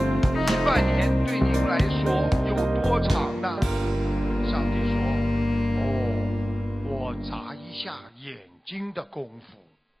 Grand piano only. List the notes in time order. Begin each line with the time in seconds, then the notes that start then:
Already playing: A3 F4 C5
0.48 A3 F4 C5
0.74 C3 A#3 D#4 C5
1.52 A#3 D#4 D5
2.04 A#3 D#4 C5
2.56 A#3 D#4 D#5
3.05 G2 G3 F4
3.13 A#4
3.57 G2 G3 F4
3.65 A#4